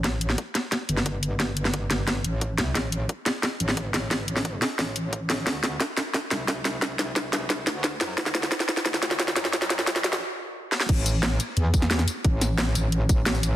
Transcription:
<<
  \new Staff \with { instrumentName = "Wobble bass" } { \clef bass \time 4/4 \key a \dorian \tempo 4 = 177 a,,4 r4. g,,4.~ | g,,2~ g,,8 a,,4 c,8 | a,,4 r4. a,,4 a,,8~ | a,,8 a,,4 r8 a,,4. a,,8 |
d,4 r4. c,4.~ | c,2~ c,8 d,4 fis,8 | d,4 r4 d,4. fis,8~ | fis,4 c,4 r2 |
a,,4. r8 e,4. r8 | a,,4. a,,2~ a,,8 | }
  \new DrumStaff \with { instrumentName = "Drums" } \drummode { \time 4/4 <hh bd sn>8 hh16 sn16 <hh bd>8 <hh sn>8 <hh bd sn>8 hh16 sn16 <hh bd>8 hh8 | <hh bd sn>8 hh16 sn16 <hh bd>8 <hh sn>8 <hh bd sn>8 hh8 <hh bd>8 <hh sn>8 | <hh bd sn>8 hh8 <hh bd>8 <hh sn>8 <hh bd sn>8 hh16 sn16 <hh bd>8 <hh sn>8 | <hh bd sn>8 hh16 sn16 <hh bd>8 <hh sn>8 <hh bd sn>8 hh8 <hh bd>8 <hh sn>8 |
<hh bd sn>8 <hh sn>8 <hh bd sn>8 <hh sn>8 <hh bd sn>8 <hh sn>8 <hh bd sn>8 <hh sn>8 | <hh bd sn>8 <hh sn>8 <hh bd sn>8 <hh sn>8 <hh bd sn>8 <hh sn>8 <hh bd sn>8 <hh sn>8 | <hh bd sn>16 sn16 <hh sn>16 sn16 <hh bd sn>16 sn16 <hh sn>16 sn16 <hh bd sn>16 sn16 <hh sn>16 sn16 <hh bd sn>16 sn16 <hh sn>16 sn16 | <hh bd sn>16 sn16 <hh sn>16 sn16 <hh bd sn>16 sn16 <hh sn>16 sn16 r4 r8 sn16 sn16 |
<cymc hh bd>8 <hh tamb>8 <hh sn>8 <hh tamb>8 hh8 <hh bd tamb>16 sn16 <hh sn>16 <sn tamb>16 <hh tamb>8 | <hh bd>8 <hh sn tamb>8 <hh sn>8 <hh tamb>8 hh8 <hh bd tamb>8 <hh sn>16 tamb16 <hh tamb>8 | }
>>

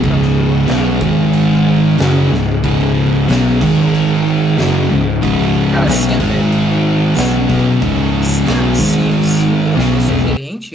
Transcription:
<<
  \new Staff \with { instrumentName = "String machine" } { \time 4/4 \key gis \phrygian \tempo 4 = 92 <cis' gis' dis''>4. <gis dis'>4. <cis' dis''>4~ | <cis' dis''>4. <gis dis'>4. <cis' dis''>4~ | <cis' dis''>4. <gis dis'>4. <cis' dis''>4~ | <cis' dis''>4. <gis dis'>4. <cis' gis' dis''>4 | }
  \new Staff \with { instrumentName = "Distorted electric guitar" } { \clef bass \time 4/4 \key gis \phrygian <cis, gis, cis>4 <b, fis b>8 <gis, dis gis>4. <fis, cis fis>8 <cis, gis,>8 | <cis, gis, cis>4 <b, fis b>8 <gis, dis gis>4. <fis, cis fis>8 <cis, gis,>8 | <cis, gis, cis>4 <b, fis b>8 <gis, dis gis>4. <b, fis b>8 <b, fis b>8 | <cis, gis, cis>4 <b, fis b>8 <gis, dis gis>4. <b, fis b>8 <b, fis b>8 | }
  \new Staff \with { instrumentName = "Distorted electric guitar" } { \clef bass \time 4/4 \key gis \phrygian <cis, gis, cis>4 <b, fis b>8 <gis, dis gis>4. <fis, cis fis>8 <cis, gis,>8 | <cis, gis, cis>4 <b, fis b>8 <gis, dis gis>4. <fis, cis fis>8 <cis, gis,>8 | <cis, gis, cis>4 <b, fis b>8 <gis, dis gis>4. <b, fis b>8 <b, fis b>8 | <cis, gis, cis>4 <b, fis b>8 <gis, dis gis>4. <b, fis b>8 <b, fis b>8 | }
  \new Staff \with { instrumentName = "Picked electric bass" } { \clef bass \time 4/4 \key gis \phrygian cis,,4 b,,8 gis,,4. fis,,8 cis,,8 | cis,,4 b,,8 gis,,4. fis,,8 cis,,8 | cis,,4 b,,8 gis,,4. b,,8 b,,8 | cis,,4 b,,8 gis,,4. b,,8 b,,8 | }
  \new DrumStaff \with { instrumentName = "Drums" } \drummode { \time 4/4 <cymc bd>16 sn8. <cymc sn>8 bd8 cymc4 <cymc sn>8 sn8 | <cymc bd>4 <cymc sn>8 <cymc bd>8 cymc4 <cymc sn>4 | <cymc bd>4 <cymc sn>8 <cymc bd>8 cymc4 <cymc sn>8 <bd sn>8 | <cymc bd>4 <cymc sn>8 bd8 cymc4 sn8 toml16 tomfh16 | }
>>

